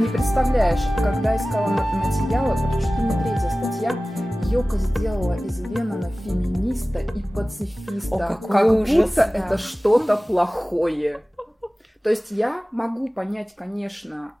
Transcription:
Already playing: A#2 F3 A#3 D4 G4 A4 E5
0.06 darbuka dum, shaker
0.16 G1 F3 G3 A#3 D4 G4 G5, kick, shaker
0.33 D1, darbuka ka, shaker
0.45 shaker
0.60 A5, darbuka tek, shaker
0.71 D4 G5, kick, shaker
0.87 shaker
0.96 A#1 F3 A#3 D4 A4, cross-stick, shaker
1.13 C4, darbuka dum, shaker
1.23 G5, kick, shaker
1.39 A#3, darbuka ka, shaker
1.45 A#5
1.50 A5, darbuka dum, shaker
1.65 F3 A#3 D4 A4, shaker
1.77 kick, cross-stick, shaker
1.92 G3, darbuka dum, shaker
2.03 G1 F3 A#3 D4 A4, shaker
2.19 C4, shaker
2.28 G1 F3 A#3 D4 A5, kick, shaker
2.33 G4
2.45 D1 A#3, darbuka ka, shaker
2.57 D3, shaker
2.73 G4, darbuka tek, shaker
2.83 F3 G5, kick, shaker
2.99 G3, shaker
3.09 A#1 D3 F3 A#3 D4 A4, shaker
3.25 darbuka ka, darbuka tek, darbuka dum, shaker
3.36 kick, shaker
3.51 A#3, darbuka dum, shaker
3.62 F3 A#3 D4 G4, shaker
3.79 darbuka tek, shaker
3.89 F3, cross-stick, shaker
4.05 darbuka ka, shaker
4.16 F3 A#3 D4 G4, shaker
4.31 darbuka dum, shaker
4.41 G1 F3 G3 A#3 D4 G4, kick, shaker
4.57 D1, darbuka ka, shaker
4.70 shaker
4.84 darbuka tek, shaker
4.96 D4, kick, cross-stick, shaker
5.12 shaker
5.20 A#1 F3 A#3 D4, shaker
5.24 A4
5.38 C4, shaker
5.49 kick, shaker
5.64 A#3, darbuka ka, shaker
5.74 cross-stick, darbuka dum, shaker
5.90 F3 A#3 D4 A4, shaker
6.02 kick, shaker
6.18 G3, shaker
6.27 G1 F3 A#3 D4 A4, shaker
6.44 C4, shaker
6.53 G1 F3 A#3 D4, kick, shaker
6.57 G4
6.70 D1 A#3, darbuka ka, shaker
6.82 D3, shaker
6.97 G4, darbuka tek, shaker
7.08 F3, kick, cross-stick, shaker
7.24 G3, shaker
7.33 A#1 D3 F3 A#3 D4 A4, shaker
7.50 darbuka ka, darbuka tek, shaker
7.61 kick, shaker
7.77 A#3, darbuka dum, shaker
7.88 cross-stick, shaker
8.02 G1 F3 A#3 D4 A4, darbuka tek, shaker
8.14 F3, kick, shaker
8.31 shaker
8.40 F3 A#3 D4 A4, shaker
8.57 shaker
8.66 G1 F3 G3 A#3 D4, kick, shaker
8.70 G4
8.83 D1, darbuka ka, shaker
8.95 shaker
9.08 darbuka tek, shaker
9.21 D4, kick, cross-stick, shaker
9.37 shaker
9.45 A#1 F3 A#3 D4 A4, shaker
9.63 C4, shaker
9.74 kick, shaker
9.89 A#3, darbuka ka, shaker
10.00 cross-stick, darbuka dum, shaker
10.15 F3 A#3 D4 A4, shaker
10.27 kick, shaker
10.42 G3, shaker
10.52 G1 F3 A#3 D4 A4, shaker
10.69 C4, shaker
10.78 G1 F3 A#3 D4, kick, shaker
10.82 G4
10.96 D1 A#3, darbuka ka, shaker
11.07 D3, shaker
11.22 G4, darbuka tek, shaker
11.33 F3, kick, cross-stick, shaker
11.49 G3, shaker
11.58 A#1 D3 F3 A#3 D4 A4, shaker
11.75 darbuka ka, darbuka tek, shaker
11.86 kick, shaker
12.02 A#3, darbuka dum, shaker
12.11 F3 G3 A#3 D4 G4, cross-stick, shaker
12.28 G4, darbuka tek, shaker
12.39 kick, shaker
12.55 D1 G3, shaker
12.64 C2 F3 A#3 D4 G4, shaker
12.81 G4, shaker

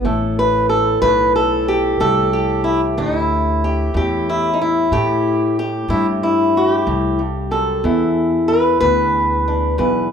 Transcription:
0.05 A1 A2 A4
0.39 B4
0.69 A4
1.02 B1 A2 B4
1.36 A4
1.68 G4
2.00 C2 A2 A4
2.33 G4
2.64 E4
2.98 D2 A2 D#4
3.18 E4
3.64 G4
3.94 E2 A2 G4
4.29 E4
4.54 D#4
4.61 E4
4.91 A2 G4
5.59 G4
5.88 G2 A2 E4
6.23 E4
6.57 F#4
6.70 G4
6.87 C2 A2
7.19 G2
7.51 F#2 A4
7.84 E2 E4
8.48 B4
8.80 D2 E2 B4
9.48 D4
9.78 B1 E2 B4

